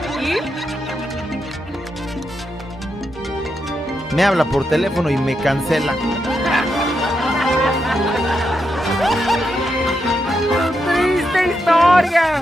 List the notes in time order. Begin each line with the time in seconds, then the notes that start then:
Already playing: D4 F4 F5
0.00 D4 F5
0.10 D5
0.21 C2 D#3 D#4 D#5 G#5
0.46 G3
0.70 G#3
0.95 A#3
1.18 G#3 G5
1.43 D#3
1.67 A#1 F3 D4 A#4 F5
2.16 F3 F4 F5
2.78 G3 G4 G5
2.91 G#3 G#4 G#5
3.14 D#2 G3 G4 A#4 G5
3.28 D#4 G4
3.38 A#3 G4 A#4 A#5
3.51 D#4 G4
3.63 D4 G4 A#4 D5 D6
3.75 D#4 G4
3.87 D#2 C4 G4 A#4 C5 C6
3.99 D#4 G4
4.11 G4 A#4
4.23 D#4 G4
4.35 A#3 G4 A#4 A#5
4.46 D#4 G4
4.58 D#2 A#3 D#4 G#4 A#4 A#5
4.71 F4 C5
4.82 G#3 D#4 G#4 G#5
4.94 F4 C5
5.06 G#3 D#4 G#4 G#5
5.18 F4 C5
5.30 D#2 D#4 G#4
5.42 F4 C5
5.54 D#4 G#4
5.65 A#3 F4 A#4 C5 A#5
5.77 C4 D#4 G#4 C5 C6
5.90 F4 C5
6.01 D2 A#3 D4 G#4 A#4 A#5
6.13 F4 A#4
6.25 C4 D4 G#4 C5 C6
6.37 F4 A#4
6.49 D4 G#4
6.62 F4 A#4
6.72 D2 D4 G#4 D5 D6
6.86 F4 A#4
6.96 A#3 D4 G#4 A#4 A#5
7.09 F4 A#4
7.20 C4 D4 G#4 C5 C6
7.33 F4 A#4
7.44 D#2 A#3 C4 G4 C5 C6
7.56 D#4 A#4
7.67 A#3 G4 A#4 A#5
7.80 D#4 A#4
7.91 G#3 A#3 G4 G#4 G#5
8.04 D#4 A#4
8.15 D#2 A#3 G4 A#4 A#5
8.28 D#4 A#4
8.39 A#3 G4
8.51 D#4 A#4
8.63 A#3 G4
8.75 D#4 A#4
8.85 G2 G3 D4 G4 G5
9.09 G2 A#3 D4 G4 A#4 A#5
9.32 G2 D4 G4
9.55 D#2 C4 G4 C5 C6
9.79 D#2 C4 G4
10.02 D#2 A#3 C4 G4 A#4 A#5
10.26 F2 G#3 C4 F4 G#4 G#5
10.48 F2 C4 F4 C5 C6
10.72 F2 D3 C4 D4 F4 D5
10.96 D2 A#3 F4
11.20 D2 A#3 F4
11.31 D#3 D#4 D#5
11.43 D2 F3 A#3 F4 F5
11.67 C2 D#3 C4 D#4 D#5
11.91 G3 G4 G5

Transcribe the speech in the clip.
¿Y? Me habla por teléfono y me cancela. Tu triste historia.